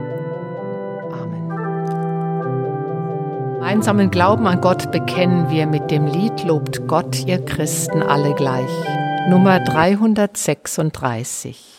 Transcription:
0.00 0.99 B4 medium
0.12 0.31 E3 medium
0.35 0.54 F3 medium
0.58 0.96 G3 medium
1.04 2.39 E3 medium
1.50 1.56 G4 medium
1.57 1.63 A4 medium
1.64 2.40 G4 medium
2.44 2.63 C3 medium
2.44 3.75 G4 loud
2.66 2.85 D3 medium
2.89 3.08 E3 medium
3.12 3.31 D3 medium
3.34 3.53 C3 medium
3.56 3.75 B2 soft
3.79 3.98 A2 medium
3.79 4.17 E4 medium
4.02 4.21 G2 medium
4.25 4.43 B2 medium
4.25 5.12 F4 medium
4.48 4.66 C3 medium
4.70 4.89 D3 medium
4.92 5.12 B2 medium
5.14 5.53 C3 medium
5.14 6.47 G4 medium
5.61 5.80 D3 medium
5.83 6.03 E3 medium
6.06 6.45 D3 medium
6.52 6.71 C3 medium
6.74 6.93 B2 medium
6.98 7.36 C3 medium
7.43 7.62 D3 medium
7.66 7.85 E3 medium
7.89 8.29 G3 medium
7.89 8.81 B4 loud
8.37 8.57 F3 medium
8.61 8.81 E3 medium
8.85 9.24 D3 medium
8.85 9.74 G5 loud
9.32 9.51 C3 medium
9.55 9.74 B2 medium
9.77 9.84 A2 medium
9.77 9.84 F5 loud

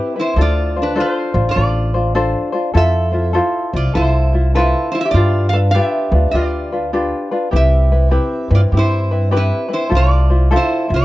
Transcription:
0.00 0.16 C4 medium
0.00 0.16 E4 medium
0.00 0.16 G4 medium
0.00 0.15 B4 medium
0.16 0.37 C4 soft
0.16 0.38 E4 soft
0.16 0.37 E4 medium
0.16 0.37 B4 soft
0.21 0.40 C5 medium
0.36 1.00 D2 medium
0.36 0.75 D4 medium
0.36 0.75 F4 medium
0.36 0.75 A4 medium
0.36 0.75 C5 medium
0.41 0.76 F4 medium
0.41 0.76 D5 medium
0.76 0.94 D4 soft
0.76 0.95 F4 soft
0.76 0.96 C5 soft
0.82 0.98 D4 soft
0.82 1.00 B4 medium
0.96 1.34 D4 medium
0.96 1.33 F4 medium
0.96 1.34 A4 medium
0.96 1.33 C5 medium
1.00 1.44 F4 medium
1.00 1.12 B4 medium
1.12 1.49 C5 medium
1.34 1.48 A1 medium
1.34 1.54 D4 soft
1.34 1.56 F4 soft
1.34 1.56 C5 soft
1.49 2.51 F4 medium
1.49 2.52 D5 medium
1.55 2.33 A1 medium
1.55 1.94 D4 medium
1.55 1.94 F4 medium
1.55 1.93 A4 soft
1.55 1.93 C5 medium
1.94 2.14 D4 soft
1.94 2.14 F4 soft
1.94 2.15 C5 medium
2.15 2.53 D4 loud
2.15 2.52 F4 medium
2.15 2.53 A4 medium
2.15 2.51 C5 loud
2.52 2.74 D4 soft
2.52 2.74 F4 soft
2.52 2.73 C5 medium
2.74 3.38 F2 medium
2.74 3.13 E4 medium
2.74 3.12 F4 medium
2.74 3.12 A4 medium
2.74 3.11 C5 medium
2.74 3.32 E5 loud
2.78 3.32 A4 medium
3.12 3.32 E4 medium
3.12 3.34 F4 soft
3.12 3.33 C5 medium
3.33 3.72 E4 medium
3.33 3.73 F4 medium
3.33 3.72 A4 medium
3.33 3.72 C5 medium
3.73 3.87 C2 medium
3.73 3.93 E4 soft
3.73 3.94 F4 soft
3.73 3.95 F4 medium
3.73 3.94 C5 medium
3.73 3.95 D5 medium
3.94 4.72 C2 medium
3.94 4.33 E4 medium
3.94 4.51 E4 medium
3.94 4.33 F4 medium
3.94 4.32 A4 medium
3.94 4.55 C5 medium
3.94 4.31 C5 medium
4.32 4.54 E4 soft
4.32 4.55 F4 soft
4.32 4.54 C5 soft
4.55 4.93 E4 medium
4.55 4.92 E4 medium
4.55 4.93 F4 medium
4.55 4.92 A4 medium
4.55 4.91 B4 medium
4.55 4.92 C5 loud
4.92 5.03 E4 medium
4.92 5.15 F4 soft
4.92 5.00 C5 medium
4.92 5.14 C5 soft
4.96 5.15 E4 soft
5.01 5.10 E5 medium
5.05 5.14 G4 medium
5.11 5.77 G2 medium
5.11 5.49 F4 medium
5.11 5.49 D5 medium
5.16 5.53 D4 medium
5.16 5.53 F4 medium
5.16 5.53 G4 medium
5.16 5.52 B4 medium
5.49 5.59 A4 medium
5.49 5.55 F5 loud
5.54 5.73 D4 soft
5.54 5.74 F4 soft
5.54 5.74 B4 soft
5.71 6.12 D4 medium
5.71 6.12 G4 medium
5.71 6.30 G4 medium
5.71 5.82 F5 loud
5.75 6.12 F4 medium
5.75 6.11 B4 loud
5.82 6.31 E5 loud
6.12 6.25 D2 medium
6.12 6.33 D4 soft
6.12 6.33 F4 soft
6.12 6.33 B4 medium
6.31 7.11 D2 medium
6.31 6.71 D4 medium
6.31 6.72 F4 medium
6.31 7.28 F4 medium
6.31 6.71 G4 medium
6.31 6.71 B4 medium
6.31 7.26 D5 medium
6.72 6.92 D4 soft
6.72 6.93 F4 soft
6.72 6.93 B4 soft
6.93 7.31 D4 medium
6.93 7.31 F4 medium
6.93 7.31 G4 medium
6.93 7.30 B4 medium
7.31 7.51 D4 soft
7.31 7.52 F4 soft
7.31 7.51 B4 soft
7.51 8.16 C2 medium
7.51 7.90 C4 medium
7.51 7.90 E4 medium
7.51 7.90 G4 medium
7.51 7.91 B4 medium
7.56 8.48 G4 medium
7.56 8.54 E5 medium
7.92 8.10 C4 soft
7.92 8.11 E4 medium
7.92 8.10 B4 medium
8.11 8.50 C4 medium
8.11 8.50 E4 medium
8.11 8.50 G4 medium
8.11 8.49 B4 medium
8.50 8.64 G2 loud
8.50 8.72 C4 soft
8.50 8.72 E4 soft
8.50 8.72 B4 medium
8.55 8.61 F4 medium
8.55 8.60 D5 medium
8.72 9.50 G2 medium
8.72 9.11 C4 medium
8.72 9.11 E4 medium
8.72 9.10 G4 medium
8.72 9.10 B4 medium
8.77 9.30 E4 medium
8.77 9.37 C5 medium
9.11 9.30 C4 soft
9.11 9.31 E4 soft
9.11 9.31 B4 soft
9.31 9.69 C4 medium
9.31 9.68 E4 medium
9.31 9.69 G4 medium
9.31 9.67 B4 medium
9.36 9.70 E4 medium
9.36 9.73 B4 medium
9.69 9.90 C4 soft
9.69 9.89 E4 soft
9.69 9.89 B4 soft
9.73 9.92 E4 medium
9.73 9.92 C5 medium
9.89 10.55 C2 medium
9.89 10.29 E4 medium
9.89 10.29 F4 medium
9.89 10.28 A4 medium
9.89 10.28 C5 medium
9.95 10.49 F4 medium
9.95 10.55 D5 medium
10.30 10.50 E4 soft
10.30 10.50 F4 soft
10.30 10.51 C5 medium
10.51 10.88 E4 medium
10.51 10.88 F4 medium
10.51 10.89 A4 medium
10.51 10.87 C5 medium
10.56 10.89 E4 medium
10.56 10.93 C5 medium
10.88 11.04 C2 medium
10.88 11.04 E4 soft
10.88 11.04 F4 soft
10.88 11.04 C5 soft
10.94 11.04 F4 medium
10.94 11.04 D5 medium

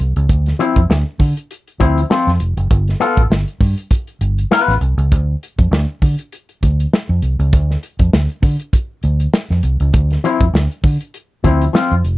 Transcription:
0.00 0.12 C2 medium
0.16 0.26 C#2 medium
0.16 closed hi-hat medium
0.29 0.52 D2 loud
0.29 kick loud
0.29 closed hi-hat medium
0.46 snare soft
0.46 closed hi-hat soft
0.59 0.78 F3 medium
0.59 0.79 C4 medium
0.59 0.79 E4 medium
0.59 closed hi-hat medium
0.76 0.86 F2 medium
0.76 kick loud
0.76 closed hi-hat soft
0.90 1.02 D2 loud
0.90 snare loud
1.20 1.32 D3 loud
1.20 kick medium
1.20 open hi-hat medium
1.37 closed hi-hat medium
1.51 closed hi-hat medium
1.68 closed hi-hat soft
1.80 2.03 D2 medium
1.80 1.99 F3 medium
1.80 2.00 C4 medium
1.80 2.00 E4 loud
1.80 kick medium
1.80 closed hi-hat medium
1.98 closed hi-hat medium
2.10 2.29 F3 medium
2.10 2.30 C4 loud
2.10 2.30 F4 loud
2.10 snare loud
2.27 2.37 F2 medium
2.27 snare soft
2.27 closed hi-hat soft
2.40 2.53 F1 medium
2.40 closed hi-hat medium
2.57 2.67 F#1 medium
2.57 closed hi-hat soft
2.71 2.93 G1 loud
2.71 kick loud
2.71 closed hi-hat medium
2.88 snare soft
2.88 closed hi-hat soft
3.00 3.20 B3 medium
3.00 3.20 F4 medium
3.00 3.21 A4 medium
3.00 closed hi-hat medium
3.17 3.27 A1 medium
3.17 kick loud
3.17 closed hi-hat medium
3.30 3.43 G1 medium
3.30 snare loud
3.48 closed hi-hat soft
3.61 3.73 G2 medium
3.61 kick loud
3.61 open hi-hat medium
3.78 closed hi-hat medium
3.91 kick loud
3.91 closed hi-hat medium
4.07 closed hi-hat soft
4.21 4.44 G1 medium
4.21 closed hi-hat medium
4.38 closed hi-hat medium
4.51 4.73 B3 medium
4.51 4.73 F4 medium
4.51 4.73 B4 medium
4.51 snare loud
4.68 4.78 A1 medium
4.68 snare soft
4.81 4.94 C2 medium
4.81 closed hi-hat medium
4.98 5.12 C#2 medium
4.98 closed hi-hat soft
5.12 5.34 D2 medium
5.12 kick loud
5.12 closed hi-hat medium
5.43 closed hi-hat medium
5.58 5.68 F2 medium
5.58 kick loud
5.58 closed hi-hat medium
5.71 5.84 D2 loud
5.71 snare loud
6.02 6.15 D3 loud
6.02 kick loud
6.02 open hi-hat medium
6.19 closed hi-hat medium
6.32 closed hi-hat medium
6.49 closed hi-hat soft
6.63 6.85 D2 medium
6.63 kick medium
6.63 closed hi-hat medium
6.80 closed hi-hat medium
6.93 snare loud
7.09 7.19 F2 medium
7.22 7.35 C2 medium
7.22 closed hi-hat medium
7.39 7.53 C#2 medium
7.39 closed hi-hat soft
7.53 7.75 D2 loud
7.53 kick loud
7.53 closed hi-hat medium
7.71 snare soft
7.83 closed hi-hat medium
7.99 8.09 F2 medium
7.99 kick medium
7.99 closed hi-hat medium
8.13 8.26 D2 loud
8.13 snare loud
8.30 closed hi-hat soft
8.42 8.55 D3 loud
8.42 kick loud
8.42 open hi-hat medium
8.60 closed hi-hat medium
8.73 kick loud
8.73 closed hi-hat medium
9.03 9.26 D2 medium
9.03 closed hi-hat medium
9.20 closed hi-hat medium
9.34 snare loud
9.50 9.60 F2 medium
9.50 snare soft
9.63 9.76 C2 medium
9.63 closed hi-hat medium
9.80 9.90 C#2 medium
9.80 closed hi-hat medium
9.93 10.16 D2 loud
9.93 kick loud
9.93 closed hi-hat medium
10.10 snare soft
10.10 closed hi-hat soft
10.24 10.43 F3 loud
10.24 10.43 C4 medium
10.24 10.44 E4 loud
10.24 closed hi-hat medium
10.40 10.50 F2 medium
10.40 kick loud
10.40 closed hi-hat soft
10.53 10.66 D2 loud
10.53 snare loud
10.71 closed hi-hat soft
10.84 10.96 D3 loud
10.84 kick loud
10.84 open hi-hat medium
11.01 closed hi-hat medium
11.14 closed hi-hat medium
11.44 11.67 D2 medium
11.44 11.63 F3 medium
11.44 11.64 C4 medium
11.44 11.64 E4 medium
11.44 kick medium
11.44 closed hi-hat medium
11.62 closed hi-hat medium
11.73 11.93 F3 medium
11.73 11.93 C4 medium
11.73 11.94 F4 medium
11.73 snare loud
11.91 12.01 F2 loud
11.91 closed hi-hat soft
12.04 12.17 F1 medium
12.04 closed hi-hat medium

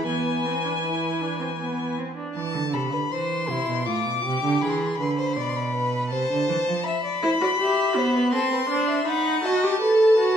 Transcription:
0.07 1.94 E3 medium
0.07 0.47 B3 medium
0.07 1.94 B4 medium
0.07 1.94 G#5 medium
0.45 0.64 C4 medium
0.65 0.73 D4 medium
0.84 1.23 E4 medium
1.21 1.40 D4 medium
1.41 1.48 C4 medium
1.60 2.00 B3 medium
1.98 2.16 C4 medium
2.17 2.35 D4 medium
2.36 2.56 E3 medium
2.36 2.75 A5 medium
2.55 2.75 D3 medium
2.74 2.94 C3 medium
2.74 2.82 A4 medium
2.74 3.14 B5 medium
2.92 3.11 D3 medium
2.92 3.00 B4 medium
3.10 3.50 E3 medium
3.10 3.51 C5 medium
3.10 3.88 C6 medium
3.48 3.67 C3 medium
3.48 3.86 E4 medium
3.67 3.89 B2 medium
3.86 4.07 A2 medium
3.86 4.23 F4 medium
3.86 4.63 D6 medium
4.06 4.24 B2 medium
4.24 4.42 C3 medium
4.24 4.64 G4 medium
4.43 4.61 D3 medium
4.62 4.98 E3 medium
4.62 4.99 G#4 medium
4.62 4.71 B5 medium
4.70 4.80 C6 medium
4.78 4.88 B5 medium
4.87 4.97 C6 medium
4.95 5.38 D3 medium
4.95 5.04 B5 medium
5.00 5.17 B4 medium
5.00 5.12 C6 medium
5.11 5.20 B5 medium
5.18 5.36 C5 medium
5.18 5.28 C6 medium
5.26 5.34 B5 medium
5.33 6.13 B2 medium
5.33 5.43 C6 medium
5.38 5.74 D5 medium
5.38 5.51 B5 medium
5.49 5.58 C6 medium
5.56 6.09 B5 medium
5.76 6.11 B4 medium
6.10 6.30 C3 medium
6.10 6.85 C5 loud
6.10 6.85 A5 medium
6.31 6.48 D3 medium
6.49 6.56 E3 medium
6.67 6.85 F3 medium
6.84 7.04 E5 medium
6.84 8.32 B5 loud
7.05 7.22 D5 medium
7.23 7.30 E4 loud
7.23 7.31 C5 medium
7.41 7.48 F#4 medium
7.41 7.49 D5 medium
7.59 7.97 G4 loud
7.59 7.99 E5 medium
7.96 8.34 B3 loud
7.96 8.17 C5 medium
8.16 8.33 B4 medium
8.32 8.69 C4 loud
8.32 8.52 A4 medium
8.32 9.05 C6 medium
8.52 8.60 B4 medium
8.70 9.06 D4 loud
8.70 8.87 C5 medium
8.88 9.10 E5 medium
9.07 9.43 D#4 loud
9.07 9.47 F#5 medium
9.07 9.43 B5 medium
9.43 9.65 F#4 loud
9.43 9.81 D#5 medium
9.43 10.36 A5 medium
9.64 9.81 G4 loud
9.81 10.18 A4 loud
9.81 10.36 B4 medium
10.19 10.36 F#4 loud

